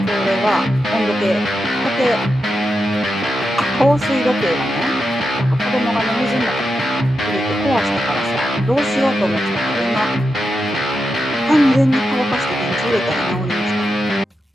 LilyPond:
\new Staff \with { instrumentName = "Distorted electric guitar" } { \clef bass \time 4/4 \key des \lydian \tempo 4 = 152 c,8 bes,8 c,8 c,8 aes,4. g,8 | c,8 bes,8 c,8 c,8 aes,4. g,8 | c,8 bes,8 c,8 c,8 aes,4 des,4 | c,8 bes,8 c,8 c,8 aes,4 des,4 |
c,8 bes,8 c,8 c,8 aes,4. g,8 | c,8 bes,8 c,8 c,8 aes,4. g,8 | c,8 bes,8 c,8 c,8 aes,4 des,4 | c,8 bes,8 c,8 c,8 aes,4 des,4 |
c,8 bes,8 c,8 c,8 aes,4. g,8 | }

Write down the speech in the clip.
これは、温度計、時計、防水時計がね、なんか子供がね、水の中入れて壊したからさ、もうどうしようと思ってたけど、今、完全に乾かして電池入れたら治りました。